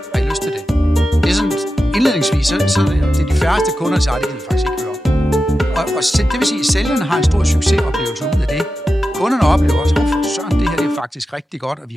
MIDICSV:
0, 0, Header, 1, 4, 480
1, 0, Start_track
1, 0, Tempo, 545455
1, 608, Time_signature, 4, 2, 24, 8
1, 9686, End_track
2, 0, Start_track
2, 0, Title_t, "Nylon-string guitar"
2, 0, Program_c, 0, 24
2, 0, Note_on_c, 0, 74, 71
2, 118, Note_off_c, 0, 74, 0
2, 127, Note_on_c, 0, 67, 78
2, 355, Note_off_c, 0, 67, 0
2, 366, Note_on_c, 0, 67, 72
2, 499, Note_off_c, 0, 67, 0
2, 605, Note_on_c, 0, 62, 94
2, 837, Note_off_c, 0, 62, 0
2, 846, Note_on_c, 0, 70, 74
2, 979, Note_off_c, 0, 70, 0
2, 1084, Note_on_c, 0, 62, 95
2, 1316, Note_off_c, 0, 62, 0
2, 1327, Note_on_c, 0, 67, 75
2, 1460, Note_off_c, 0, 67, 0
2, 1567, Note_on_c, 0, 62, 92
2, 1693, Note_off_c, 0, 62, 0
2, 1808, Note_on_c, 0, 74, 87
2, 1933, Note_off_c, 0, 74, 0
2, 1947, Note_on_c, 0, 67, 97
2, 2038, Note_off_c, 0, 67, 0
2, 2188, Note_on_c, 0, 62, 93
2, 2278, Note_off_c, 0, 62, 0
2, 2288, Note_on_c, 0, 74, 101
2, 2413, Note_off_c, 0, 74, 0
2, 2428, Note_on_c, 0, 62, 76
2, 2523, Note_off_c, 0, 62, 0
2, 2664, Note_on_c, 0, 60, 73
2, 2892, Note_off_c, 0, 60, 0
2, 2903, Note_on_c, 0, 66, 75
2, 3131, Note_off_c, 0, 66, 0
2, 3144, Note_on_c, 0, 69, 95
2, 3241, Note_off_c, 0, 69, 0
2, 3383, Note_on_c, 0, 62, 74
2, 3481, Note_off_c, 0, 62, 0
2, 3623, Note_on_c, 0, 72, 73
2, 3956, Note_off_c, 0, 72, 0
2, 3964, Note_on_c, 0, 66, 72
2, 4191, Note_off_c, 0, 66, 0
2, 4201, Note_on_c, 0, 66, 72
2, 4337, Note_off_c, 0, 66, 0
2, 4445, Note_on_c, 0, 60, 99
2, 4676, Note_off_c, 0, 60, 0
2, 4684, Note_on_c, 0, 69, 71
2, 4818, Note_off_c, 0, 69, 0
2, 4924, Note_on_c, 0, 60, 98
2, 5156, Note_off_c, 0, 60, 0
2, 5163, Note_on_c, 0, 66, 77
2, 5298, Note_off_c, 0, 66, 0
2, 5401, Note_on_c, 0, 60, 96
2, 5634, Note_off_c, 0, 60, 0
2, 5643, Note_on_c, 0, 62, 70
2, 6011, Note_off_c, 0, 62, 0
2, 6027, Note_on_c, 0, 60, 98
2, 6123, Note_off_c, 0, 60, 0
2, 6268, Note_on_c, 0, 66, 76
2, 6363, Note_off_c, 0, 66, 0
2, 6507, Note_on_c, 0, 62, 69
2, 6733, Note_off_c, 0, 62, 0
2, 6744, Note_on_c, 0, 67, 71
2, 6972, Note_off_c, 0, 67, 0
2, 6986, Note_on_c, 0, 70, 98
2, 7082, Note_off_c, 0, 70, 0
2, 7226, Note_on_c, 0, 63, 75
2, 7322, Note_off_c, 0, 63, 0
2, 7466, Note_on_c, 0, 74, 68
2, 7797, Note_off_c, 0, 74, 0
2, 7807, Note_on_c, 0, 67, 73
2, 8038, Note_off_c, 0, 67, 0
2, 8047, Note_on_c, 0, 67, 74
2, 8180, Note_off_c, 0, 67, 0
2, 8287, Note_on_c, 0, 62, 97
2, 8517, Note_off_c, 0, 62, 0
2, 8528, Note_on_c, 0, 70, 73
2, 8661, Note_off_c, 0, 70, 0
2, 8768, Note_on_c, 0, 62, 103
2, 8998, Note_off_c, 0, 62, 0
2, 9007, Note_on_c, 0, 67, 77
2, 9140, Note_off_c, 0, 67, 0
2, 9247, Note_on_c, 0, 62, 95
2, 9373, Note_off_c, 0, 62, 0
2, 9488, Note_on_c, 0, 62, 72
2, 9620, Note_off_c, 0, 62, 0
2, 9686, End_track
3, 0, Start_track
3, 0, Title_t, "Analog synth bass"
3, 0, Program_c, 1, 38
3, 606, Note_on_c, 1, 39, 99
3, 914, Note_off_c, 1, 39, 0
3, 987, Note_on_c, 1, 39, 85
3, 1055, Note_off_c, 1, 39, 0
3, 1564, Note_on_c, 1, 34, 98
3, 1661, Note_off_c, 1, 34, 0
3, 2285, Note_on_c, 1, 43, 87
3, 2381, Note_off_c, 1, 43, 0
3, 2426, Note_on_c, 1, 43, 83
3, 2495, Note_off_c, 1, 43, 0
3, 2525, Note_on_c, 1, 38, 91
3, 2834, Note_off_c, 1, 38, 0
3, 2905, Note_on_c, 1, 38, 83
3, 2974, Note_off_c, 1, 38, 0
3, 4447, Note_on_c, 1, 38, 92
3, 4755, Note_off_c, 1, 38, 0
3, 4822, Note_on_c, 1, 38, 86
3, 4893, Note_off_c, 1, 38, 0
3, 5404, Note_on_c, 1, 36, 94
3, 5500, Note_off_c, 1, 36, 0
3, 6366, Note_on_c, 1, 39, 103
3, 6674, Note_off_c, 1, 39, 0
3, 6741, Note_on_c, 1, 39, 86
3, 6812, Note_off_c, 1, 39, 0
3, 8285, Note_on_c, 1, 39, 106
3, 8594, Note_off_c, 1, 39, 0
3, 8664, Note_on_c, 1, 39, 82
3, 8734, Note_off_c, 1, 39, 0
3, 9246, Note_on_c, 1, 34, 98
3, 9341, Note_off_c, 1, 34, 0
3, 9686, End_track
4, 0, Start_track
4, 0, Title_t, "Drums"
4, 25, Note_on_c, 9, 69, 31
4, 113, Note_off_c, 9, 69, 0
4, 124, Note_on_c, 9, 69, 50
4, 126, Note_on_c, 9, 36, 104
4, 212, Note_off_c, 9, 69, 0
4, 214, Note_off_c, 9, 36, 0
4, 265, Note_on_c, 9, 77, 65
4, 266, Note_on_c, 9, 69, 30
4, 353, Note_off_c, 9, 77, 0
4, 354, Note_off_c, 9, 69, 0
4, 365, Note_on_c, 9, 69, 77
4, 453, Note_off_c, 9, 69, 0
4, 506, Note_on_c, 9, 69, 34
4, 594, Note_off_c, 9, 69, 0
4, 604, Note_on_c, 9, 69, 42
4, 606, Note_on_c, 9, 36, 97
4, 692, Note_off_c, 9, 69, 0
4, 694, Note_off_c, 9, 36, 0
4, 843, Note_on_c, 9, 69, 78
4, 931, Note_off_c, 9, 69, 0
4, 985, Note_on_c, 9, 69, 32
4, 1073, Note_off_c, 9, 69, 0
4, 1085, Note_on_c, 9, 36, 106
4, 1085, Note_on_c, 9, 37, 71
4, 1086, Note_on_c, 9, 69, 42
4, 1173, Note_off_c, 9, 36, 0
4, 1173, Note_off_c, 9, 37, 0
4, 1174, Note_off_c, 9, 69, 0
4, 1225, Note_on_c, 9, 69, 28
4, 1225, Note_on_c, 9, 77, 65
4, 1313, Note_off_c, 9, 69, 0
4, 1313, Note_off_c, 9, 77, 0
4, 1327, Note_on_c, 9, 69, 76
4, 1415, Note_off_c, 9, 69, 0
4, 1466, Note_on_c, 9, 69, 32
4, 1554, Note_off_c, 9, 69, 0
4, 1565, Note_on_c, 9, 36, 100
4, 1567, Note_on_c, 9, 69, 41
4, 1653, Note_off_c, 9, 36, 0
4, 1655, Note_off_c, 9, 69, 0
4, 1705, Note_on_c, 9, 77, 72
4, 1706, Note_on_c, 9, 69, 32
4, 1793, Note_off_c, 9, 77, 0
4, 1794, Note_off_c, 9, 69, 0
4, 1806, Note_on_c, 9, 37, 75
4, 1806, Note_on_c, 9, 69, 82
4, 1894, Note_off_c, 9, 37, 0
4, 1894, Note_off_c, 9, 69, 0
4, 1945, Note_on_c, 9, 69, 33
4, 2033, Note_off_c, 9, 69, 0
4, 2044, Note_on_c, 9, 69, 45
4, 2045, Note_on_c, 9, 36, 111
4, 2132, Note_off_c, 9, 69, 0
4, 2133, Note_off_c, 9, 36, 0
4, 2184, Note_on_c, 9, 69, 28
4, 2272, Note_off_c, 9, 69, 0
4, 2284, Note_on_c, 9, 69, 75
4, 2372, Note_off_c, 9, 69, 0
4, 2424, Note_on_c, 9, 69, 32
4, 2424, Note_on_c, 9, 77, 55
4, 2512, Note_off_c, 9, 69, 0
4, 2512, Note_off_c, 9, 77, 0
4, 2522, Note_on_c, 9, 69, 40
4, 2526, Note_on_c, 9, 36, 96
4, 2610, Note_off_c, 9, 69, 0
4, 2614, Note_off_c, 9, 36, 0
4, 2764, Note_on_c, 9, 69, 79
4, 2852, Note_off_c, 9, 69, 0
4, 2905, Note_on_c, 9, 69, 31
4, 2993, Note_off_c, 9, 69, 0
4, 3005, Note_on_c, 9, 37, 66
4, 3005, Note_on_c, 9, 69, 44
4, 3006, Note_on_c, 9, 36, 101
4, 3093, Note_off_c, 9, 37, 0
4, 3093, Note_off_c, 9, 69, 0
4, 3094, Note_off_c, 9, 36, 0
4, 3144, Note_on_c, 9, 69, 28
4, 3144, Note_on_c, 9, 77, 72
4, 3232, Note_off_c, 9, 69, 0
4, 3232, Note_off_c, 9, 77, 0
4, 3244, Note_on_c, 9, 69, 68
4, 3332, Note_off_c, 9, 69, 0
4, 3387, Note_on_c, 9, 69, 32
4, 3475, Note_off_c, 9, 69, 0
4, 3486, Note_on_c, 9, 36, 102
4, 3486, Note_on_c, 9, 69, 40
4, 3574, Note_off_c, 9, 36, 0
4, 3574, Note_off_c, 9, 69, 0
4, 3624, Note_on_c, 9, 69, 30
4, 3712, Note_off_c, 9, 69, 0
4, 3725, Note_on_c, 9, 37, 74
4, 3725, Note_on_c, 9, 69, 79
4, 3813, Note_off_c, 9, 37, 0
4, 3813, Note_off_c, 9, 69, 0
4, 3868, Note_on_c, 9, 69, 31
4, 3956, Note_off_c, 9, 69, 0
4, 3966, Note_on_c, 9, 36, 100
4, 3966, Note_on_c, 9, 69, 45
4, 4054, Note_off_c, 9, 36, 0
4, 4054, Note_off_c, 9, 69, 0
4, 4105, Note_on_c, 9, 69, 27
4, 4105, Note_on_c, 9, 77, 70
4, 4193, Note_off_c, 9, 69, 0
4, 4193, Note_off_c, 9, 77, 0
4, 4207, Note_on_c, 9, 69, 75
4, 4295, Note_off_c, 9, 69, 0
4, 4347, Note_on_c, 9, 69, 32
4, 4435, Note_off_c, 9, 69, 0
4, 4446, Note_on_c, 9, 36, 97
4, 4448, Note_on_c, 9, 69, 41
4, 4534, Note_off_c, 9, 36, 0
4, 4536, Note_off_c, 9, 69, 0
4, 4688, Note_on_c, 9, 69, 73
4, 4776, Note_off_c, 9, 69, 0
4, 4828, Note_on_c, 9, 69, 30
4, 4916, Note_off_c, 9, 69, 0
4, 4926, Note_on_c, 9, 36, 100
4, 4929, Note_on_c, 9, 37, 66
4, 4929, Note_on_c, 9, 69, 40
4, 5014, Note_off_c, 9, 36, 0
4, 5017, Note_off_c, 9, 37, 0
4, 5017, Note_off_c, 9, 69, 0
4, 5068, Note_on_c, 9, 69, 28
4, 5068, Note_on_c, 9, 77, 76
4, 5156, Note_off_c, 9, 69, 0
4, 5156, Note_off_c, 9, 77, 0
4, 5169, Note_on_c, 9, 69, 66
4, 5257, Note_off_c, 9, 69, 0
4, 5310, Note_on_c, 9, 69, 31
4, 5398, Note_off_c, 9, 69, 0
4, 5406, Note_on_c, 9, 36, 101
4, 5409, Note_on_c, 9, 69, 41
4, 5494, Note_off_c, 9, 36, 0
4, 5497, Note_off_c, 9, 69, 0
4, 5548, Note_on_c, 9, 69, 27
4, 5548, Note_on_c, 9, 77, 77
4, 5636, Note_off_c, 9, 69, 0
4, 5636, Note_off_c, 9, 77, 0
4, 5649, Note_on_c, 9, 37, 71
4, 5649, Note_on_c, 9, 69, 69
4, 5737, Note_off_c, 9, 37, 0
4, 5737, Note_off_c, 9, 69, 0
4, 5789, Note_on_c, 9, 69, 30
4, 5877, Note_off_c, 9, 69, 0
4, 5887, Note_on_c, 9, 36, 101
4, 5889, Note_on_c, 9, 69, 44
4, 5975, Note_off_c, 9, 36, 0
4, 5977, Note_off_c, 9, 69, 0
4, 6031, Note_on_c, 9, 69, 29
4, 6119, Note_off_c, 9, 69, 0
4, 6128, Note_on_c, 9, 69, 71
4, 6216, Note_off_c, 9, 69, 0
4, 6268, Note_on_c, 9, 69, 30
4, 6268, Note_on_c, 9, 77, 57
4, 6356, Note_off_c, 9, 69, 0
4, 6356, Note_off_c, 9, 77, 0
4, 6367, Note_on_c, 9, 36, 97
4, 6370, Note_on_c, 9, 69, 42
4, 6455, Note_off_c, 9, 36, 0
4, 6458, Note_off_c, 9, 69, 0
4, 6609, Note_on_c, 9, 69, 73
4, 6697, Note_off_c, 9, 69, 0
4, 6749, Note_on_c, 9, 69, 32
4, 6837, Note_off_c, 9, 69, 0
4, 6846, Note_on_c, 9, 36, 94
4, 6850, Note_on_c, 9, 37, 74
4, 6850, Note_on_c, 9, 69, 39
4, 6934, Note_off_c, 9, 36, 0
4, 6938, Note_off_c, 9, 37, 0
4, 6938, Note_off_c, 9, 69, 0
4, 6989, Note_on_c, 9, 69, 28
4, 6989, Note_on_c, 9, 77, 77
4, 7077, Note_off_c, 9, 69, 0
4, 7077, Note_off_c, 9, 77, 0
4, 7091, Note_on_c, 9, 69, 68
4, 7179, Note_off_c, 9, 69, 0
4, 7228, Note_on_c, 9, 69, 32
4, 7316, Note_off_c, 9, 69, 0
4, 7327, Note_on_c, 9, 36, 105
4, 7328, Note_on_c, 9, 69, 40
4, 7415, Note_off_c, 9, 36, 0
4, 7416, Note_off_c, 9, 69, 0
4, 7469, Note_on_c, 9, 69, 29
4, 7557, Note_off_c, 9, 69, 0
4, 7567, Note_on_c, 9, 37, 77
4, 7567, Note_on_c, 9, 69, 67
4, 7655, Note_off_c, 9, 37, 0
4, 7655, Note_off_c, 9, 69, 0
4, 7708, Note_on_c, 9, 69, 29
4, 7796, Note_off_c, 9, 69, 0
4, 7806, Note_on_c, 9, 36, 107
4, 7809, Note_on_c, 9, 69, 43
4, 7894, Note_off_c, 9, 36, 0
4, 7897, Note_off_c, 9, 69, 0
4, 7946, Note_on_c, 9, 69, 26
4, 7946, Note_on_c, 9, 77, 72
4, 8034, Note_off_c, 9, 69, 0
4, 8034, Note_off_c, 9, 77, 0
4, 8047, Note_on_c, 9, 69, 70
4, 8135, Note_off_c, 9, 69, 0
4, 8187, Note_on_c, 9, 69, 31
4, 8275, Note_off_c, 9, 69, 0
4, 8286, Note_on_c, 9, 36, 102
4, 8288, Note_on_c, 9, 69, 39
4, 8374, Note_off_c, 9, 36, 0
4, 8376, Note_off_c, 9, 69, 0
4, 8425, Note_on_c, 9, 69, 29
4, 8513, Note_off_c, 9, 69, 0
4, 8526, Note_on_c, 9, 69, 75
4, 8614, Note_off_c, 9, 69, 0
4, 8667, Note_on_c, 9, 69, 31
4, 8755, Note_off_c, 9, 69, 0
4, 8766, Note_on_c, 9, 36, 96
4, 8766, Note_on_c, 9, 37, 72
4, 8767, Note_on_c, 9, 69, 40
4, 8854, Note_off_c, 9, 36, 0
4, 8854, Note_off_c, 9, 37, 0
4, 8855, Note_off_c, 9, 69, 0
4, 8908, Note_on_c, 9, 69, 28
4, 8908, Note_on_c, 9, 77, 79
4, 8996, Note_off_c, 9, 69, 0
4, 8996, Note_off_c, 9, 77, 0
4, 9006, Note_on_c, 9, 69, 67
4, 9094, Note_off_c, 9, 69, 0
4, 9148, Note_on_c, 9, 69, 32
4, 9236, Note_off_c, 9, 69, 0
4, 9247, Note_on_c, 9, 36, 103
4, 9249, Note_on_c, 9, 69, 40
4, 9335, Note_off_c, 9, 36, 0
4, 9337, Note_off_c, 9, 69, 0
4, 9386, Note_on_c, 9, 69, 31
4, 9386, Note_on_c, 9, 77, 83
4, 9474, Note_off_c, 9, 69, 0
4, 9474, Note_off_c, 9, 77, 0
4, 9487, Note_on_c, 9, 37, 73
4, 9487, Note_on_c, 9, 69, 71
4, 9575, Note_off_c, 9, 37, 0
4, 9575, Note_off_c, 9, 69, 0
4, 9629, Note_on_c, 9, 69, 30
4, 9686, Note_off_c, 9, 69, 0
4, 9686, End_track
0, 0, End_of_file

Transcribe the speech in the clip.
Har I lyst til det? Det er sådan, indledningsvis, så, så det er de færreste kunder, der siger, det gider vi faktisk ikke høre om. Og, og det vil sige, at sælgerne har en stor succesoplevelse ud af det. Kunderne oplever også, hov for søren, det her det er faktisk rigtig godt, og vi